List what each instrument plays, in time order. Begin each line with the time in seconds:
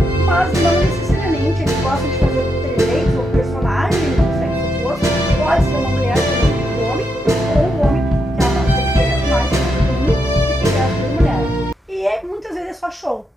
Already playing: fingered electric bass F1, upright piano A3 C4 F4 G4
0.00 violin section C5
0.52 fingered electric bass F1, upright piano A3 C4 F4 G4, violin section D5, snare
0.81 fingered electric bass A1, violin section C5, kick
1.09 fingered electric bass F1, upright piano A3 C4 F4 G4, violin section A4, kick
1.38 fingered electric bass G1
1.65 fingered electric bass F1, upright piano A3 C4 F4 A4, violin section A4, snare
1.94 fingered electric bass F1, violin section C5, snare
2.21 fingered electric bass F1, upright piano A3 C4 F4 G4, kick
2.77 fingered electric bass F1, upright piano A3 C4 F4 A4, snare
3.06 fingered electric bass A1, kick
3.33 fingered electric bass F1, upright piano A3 C4 F4 A4, kick
3.62 fingered electric bass G1, kick
3.89 fingered electric bass F1, upright piano A3 C4 F4 G4, snare
4.17 fingered electric bass E1, upright piano E3 G3 C4 E4 G4, kick
4.46 violin section C5
5.02 fingered electric bass E1, upright piano G3 C4 E4 A#4, violin section D5, snare
5.30 fingered electric bass E1, violin section C5, kick
5.57 fingered electric bass E1, upright piano G3 C4 E4 G4, violin section C5, kick
5.86 fingered electric bass G1
6.14 fingered electric bass E1, upright piano G3 C4 E4 A4, violin section D5, snare
6.42 fingered electric bass A1, upright piano A2 A3 C4 E4 G4, violin section C5, kick, snare
7.25 fingered electric bass A1, upright piano A3 C4 E4 A4, snare
7.55 fingered electric bass A1, kick
7.82 fingered electric bass C2, upright piano C3 G3 C4 E4 G4, kick
8.11 fingered electric bass A#1, kick
8.38 fingered electric bass C2, upright piano G3 C4 E4 G4, snare
8.67 fingered electric bass C2, violin section G5, kick
8.94 fingered electric bass C2, upright piano C3 G3 C4 E4 G4, violin section E5, kick, crash
9.23 fingered electric bass C2, violin section D5
9.51 fingered electric bass C2, upright piano G3 C4 E4 G4, violin section C5, snare
9.80 fingered electric bass C2, kick
10.06 fingered electric bass C2, upright piano G3 C4 E4 A4, violin section D5, kick
10.36 fingered electric bass C2, kick
10.63 fingered electric bass G1, upright piano G3 C4 E4 A4, violin section C5, snare
10.92 fingered electric bass A1
11.19 fingered electric bass A#1, upright piano A#2 A#3 D4 F4 A#4, violin section A#4, kick
11.48 fingered electric bass A#1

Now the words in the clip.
mas não necessariamente eles gostam de fazer trejeitos ou personagens do sexo oposto. Pode ser uma mulher também de homem, ou o homem, que é o que a gente conhece mais, que é mais comum, que se veste de mulher. E é, muitas vezes é só show.